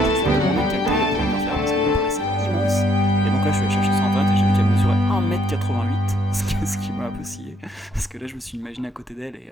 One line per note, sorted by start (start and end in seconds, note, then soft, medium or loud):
0.00 0.23 C3 medium
0.00 0.25 A3 medium
0.00 0.22 E4 medium
0.00 0.23 G4 medium
0.00 0.25 A4 medium
0.00 0.25 A5 loud
0.21 1.45 B3 medium
0.21 1.45 D4 medium
0.21 1.46 G4 medium
0.25 0.34 D2 loud
0.25 0.33 D3 loud
0.25 0.53 D3 medium
0.25 0.32 G3 loud
0.25 0.34 B3 medium
0.25 0.40 G4 loud
0.25 0.40 G5 loud
0.40 0.55 F#3 medium
0.40 0.46 F#4 medium
0.40 0.55 F#5 loud
0.55 0.64 D2 medium
0.55 0.83 D3 medium
0.55 0.63 D3 medium
0.55 0.63 G3 loud
0.55 0.64 B3 medium
0.55 0.86 G4 medium
0.55 0.86 G5 loud
0.86 0.94 D2 medium
0.86 1.15 D3 medium
0.86 0.94 D3 medium
0.86 1.17 A3 medium
0.86 0.94 B3 medium
0.86 1.18 A4 loud
0.86 1.18 A5 loud
1.17 1.26 D2 medium
1.17 1.26 D3 medium
1.17 1.48 D3 medium
1.17 1.26 G3 medium
1.17 1.26 B3 medium
1.17 1.51 G4 loud
1.17 1.50 G5 loud
1.46 2.15 C4 medium
1.46 2.16 D4 medium
1.46 2.17 F#4 medium
1.46 2.18 A4 loud
1.46 2.19 A5 loud
1.51 1.59 D2 medium
1.51 1.81 D3 medium
1.51 1.59 D3 medium
1.51 2.18 A3 medium
1.51 1.59 C4 medium
1.85 1.93 D2 medium
1.85 1.93 D3 medium
1.85 2.16 D3 medium
1.85 1.93 C4 medium
2.19 7.04 G1 medium
2.19 7.03 G2 medium
2.19 7.04 G3 medium
2.19 7.04 B3 medium
2.19 7.03 G5 medium
2.27 7.11 B3 medium
2.34 7.18 D4 medium
2.41 7.25 G4 medium
2.48 7.32 D5 medium